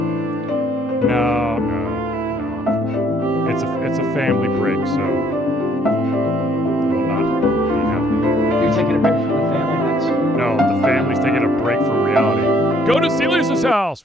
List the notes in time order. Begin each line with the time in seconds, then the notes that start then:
Already playing: A2 E3 D4 C5
0.48 C4 D5
0.89 C5
1.01 D2 D4 B4
1.57 A2 D4 A4
1.87 F4
2.13 E4
2.39 D4
2.66 A2 E5
2.81 C4
2.93 E4 G4 D5
3.08 E3
3.20 C4 G4
3.35 E3
3.46 E4 F4 G4
3.60 C4
3.72 C5
3.77 E4
3.86 E3
3.99 E4 G4
4.14 C4
4.26 G2 G4 B4
4.40 C4
4.54 F4 G4
4.66 D3
4.79 C4 F4
4.92 D3
5.04 E4 F4 G4 C5
5.20 C4
5.31 D4 D5
5.46 D3
5.60 F4 G4
5.72 C4
5.85 A2 C4 E5
5.99 C4
6.12 E4 G4 D5
6.25 E3
6.40 C4
6.54 E3
6.65 E4 G4
6.78 C4
6.90 E4 C5
7.04 E3
7.17 E4 F4 G4
7.30 C4
7.42 D2 G4 B4
7.56 A3
7.69 D4 F4
7.83 A2
7.95 A3 D4
8.10 A2
8.22 D4 E4 F4 C5
8.37 A3
8.51 F4 D5
8.63 A2
8.75 D4 F4
8.90 A3
9.02 A2 C4 E5
9.16 C4
9.29 E4 G4 D5
9.41 E3
9.54 C4 F4
9.67 E3
9.80 E4 G4
9.94 C4
10.07 D4 C5
10.20 E3
10.34 C4 E4 G4
10.48 C4
10.59 G2 D4 F5
10.72 C4
10.83 F4 G4 E5
11.00 D3
11.12 C4
11.26 D3
11.39 F4 G4
11.53 C4
11.65 G4 D5
11.80 D3
11.94 F4 G4
12.07 C4
12.16 A2 E5
12.33 C4
12.42 E4 D5
12.46 G4
12.59 E3
12.71 C4 F4
12.85 E3
12.97 E4 G4
13.12 C4
13.22 C5
13.39 E3
13.52 E4 G4
13.65 C4 B4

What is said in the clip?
No, no, no. It's a it's a family break, so it will not be happening. Unfortunately. You're taking a break from the family. That's smart. No, the family's taking a break from reality. Go to Zelius's house.